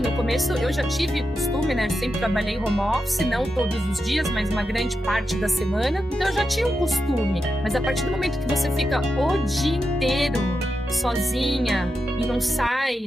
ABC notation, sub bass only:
X:1
M:4/4
L:1/16
Q:1/4=113
K:Dbmix
V:1 name="Sub bass" clef=bass
D,,3 D,,6- D,, A,,,4 G,,,2- | G,,,3 G,,,6- G,,, D,,4 D,,2 | G,,,3 G,,,6- G,,, D,,4 A,,,2 | D,,3 D,,6- D,, A,,,4 A,,,2 |
D,,3 D,,6- D,, A,,,4 C,,2- | C,,3 C,,6- C,, G,,,4 G,,,2 |]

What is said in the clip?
No começo eu já tive costume, né? Sempre trabalhei home office, não todos os dias, mas uma grande parte da semana. Então eu já tinha um costume. Mas a partir do momento que você fica o dia inteiro sozinha, e não sai,